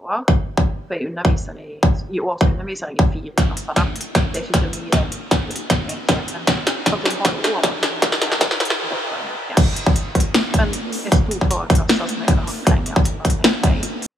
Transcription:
0.28 kick loud
0.57 kick medium
1.25 kick medium
1.83 kick loud
2.41 kick loud
2.99 kick loud
3.38 kick medium
3.38 snare soft
3.38 closed hi-hat medium
3.57 closed hi-hat medium
3.76 kick medium
3.76 snare soft
3.76 closed hi-hat medium
3.96 closed hi-hat soft
4.01 closed hi-hat medium
4.15 kick loud
4.15 snare medium
4.15 closed hi-hat medium
4.34 closed hi-hat medium
4.54 kick medium
4.54 snare medium
4.54 closed hi-hat medium
4.73 closed hi-hat medium
4.92 kick medium
4.92 snare medium
4.92 closed hi-hat medium
5.12 closed hi-hat medium
5.31 kick medium
5.31 snare medium
5.31 closed hi-hat medium
5.51 closed hi-hat soft
5.56 closed hi-hat medium
5.70 kick medium
5.70 snare medium
5.70 closed hi-hat medium
5.89 closed hi-hat medium
6.09 kick medium
6.09 snare medium
6.09 closed hi-hat medium
6.28 closed hi-hat medium
6.47 kick loud
6.47 snare medium
6.47 closed hi-hat medium
6.67 snare medium
6.67 closed hi-hat medium
6.86 kick loud
6.86 snare medium
6.86 closed hi-hat medium
7.05 snare medium
7.05 closed hi-hat soft
7.10 closed hi-hat medium
7.25 kick loud
7.25 snare medium
7.25 closed hi-hat medium
7.44 snare medium
7.44 closed hi-hat medium
7.63 kick loud
7.63 snare medium
7.63 closed hi-hat medium
7.83 snare medium
7.83 closed hi-hat medium
8.02 kick medium
8.02 snare medium
8.02 closed hi-hat medium
8.12 snare medium
8.22 snare medium
8.22 closed hi-hat medium
8.32 snare medium
8.41 kick loud
8.41 snare medium
8.41 closed hi-hat medium
8.51 snare medium
8.60 snare loud
8.60 closed hi-hat soft
8.65 closed hi-hat medium
8.70 snare medium
9.57 kick loud
9.57 closed hi-hat medium
9.57 crash loud
9.76 closed hi-hat medium
9.86 kick loud
9.96 closed hi-hat medium
10.15 kick medium
10.15 closed hi-hat medium
10.20 closed hi-hat medium
10.34 snare loud
10.34 closed hi-hat medium
10.54 kick loud
10.54 closed hi-hat medium
10.73 closed hi-hat medium
10.92 open hi-hat medium
11.12 kick loud
11.12 closed hi-hat medium
11.31 closed hi-hat medium
11.41 kick medium
11.51 closed hi-hat medium
11.70 kick loud
11.70 closed hi-hat medium
11.75 closed hi-hat medium
11.89 snare loud
11.89 closed hi-hat medium
12.09 closed hi-hat medium
12.28 kick loud
12.28 closed hi-hat medium
12.47 open hi-hat medium
12.67 kick loud
12.67 closed hi-hat medium
12.86 closed hi-hat medium
12.96 kick loud
13.05 closed hi-hat medium
13.25 kick medium
13.25 closed hi-hat soft
13.30 closed hi-hat medium
13.44 snare loud
13.44 closed hi-hat medium
13.63 kick loud
13.63 closed hi-hat medium
13.83 closed hi-hat medium
14.02 open hi-hat medium

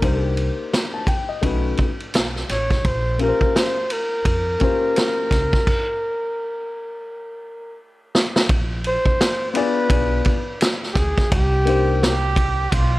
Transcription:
0.00 0.48 C2 loud
0.00 1.02 A#3 medium
0.00 1.02 D4 medium
0.00 1.03 D#4 medium
0.00 1.03 G4 medium
0.00 0.34 A#4 medium
0.00 kick medium
0.00 ride medium
0.04 1.04 C5 medium
0.37 ride soft
0.73 snare loud
0.73 hi-hat pedal soft
0.73 ride medium
0.94 1.07 A5 medium
1.07 1.28 G5 medium
1.07 kick medium
1.07 ride medium
1.29 1.63 D#5 medium
1.41 1.72 B1 medium
1.41 1.86 A3 medium
1.41 1.87 C#4 medium
1.41 1.87 D#4 medium
1.41 1.88 F#4 medium
1.41 1.88 B4 medium
1.41 kick medium
1.41 ride medium
1.77 kick medium
1.77 ride soft
2.00 ride soft
2.14 2.43 B1 medium
2.14 snare loud
2.14 hi-hat pedal soft
2.14 ride medium
2.36 snare soft
2.49 2.78 A1 medium
2.49 2.87 C#5 medium
2.49 snare soft
2.49 ride medium
2.71 kick medium
2.71 snare soft
2.71 ride soft
2.85 3.31 A#1 loud
2.85 3.21 C5 medium
2.85 kick loud
2.85 ride medium
3.18 3.71 A#3 medium
3.18 3.72 C#4 medium
3.18 3.72 F4 medium
3.18 3.73 G4 medium
3.18 3.58 A#4 medium
3.18 3.29 A#4 soft
3.18 ride soft
3.28 3.76 C5 medium
3.41 kick medium
3.56 3.94 C5 medium
3.56 snare loud
3.56 hi-hat pedal soft
3.56 ride medium
3.90 7.80 A#4 medium
3.90 ride medium
4.25 4.54 F2 medium
4.25 kick medium
4.25 ride medium
4.60 5.61 A#3 medium
4.60 5.61 C#4 medium
4.60 5.62 F4 medium
4.60 5.62 G4 medium
4.60 5.63 C5 medium
4.60 kick medium
4.60 ride soft
4.96 snare loud
4.96 hi-hat pedal soft
4.96 ride medium
5.31 5.49 C#2 medium
5.31 kick medium
5.31 snare soft
5.31 ride medium
5.53 kick medium
5.53 snare soft
5.67 kick medium
5.67 crash medium
8.15 snare medium
8.36 snare medium
8.49 8.95 A#1 medium
8.49 kick loud
8.49 ride medium
8.84 9.47 C5 loud
8.84 ride medium
9.05 kick medium
9.21 snare loud
9.21 hi-hat pedal medium
9.21 ride medium
9.51 9.87 B3 medium
9.51 9.88 D4 medium
9.51 9.58 C5 medium
9.51 ride medium
9.55 9.89 F4 medium
9.55 9.90 G#4 medium
9.55 10.62 B4 loud
9.55 9.91 D5 medium
9.89 10.19 B1 medium
9.89 10.33 B3 medium
9.89 10.34 D4 medium
9.89 10.34 F4 medium
9.89 10.35 G#4 medium
9.89 10.35 D5 medium
9.89 kick loud
9.89 ride medium
10.25 kick medium
10.25 ride medium
10.61 snare loud
10.61 hi-hat pedal soft
10.61 ride medium
10.83 snare soft
10.93 11.13 D2 medium
10.93 11.00 G4 medium
10.93 kick loud
10.93 snare soft
10.93 ride medium
10.98 11.33 G#4 loud
11.18 kick loud
11.18 snare soft
11.18 ride soft
11.32 12.69 C2 loud
11.32 12.34 G4 loud
11.32 kick loud
11.32 ride medium
11.65 12.10 A#3 medium
11.65 12.10 D4 medium
11.65 12.11 D#4 medium
11.65 12.11 G4 medium
11.65 12.12 C5 medium
11.65 ride medium
12.02 12.74 G4 loud
12.02 snare loud
12.02 hi-hat pedal medium
12.02 ride medium
12.36 kick loud
12.36 ride medium
12.72 12.99 B1 medium
12.72 12.99 F4 loud
12.72 kick medium
12.72 ride medium

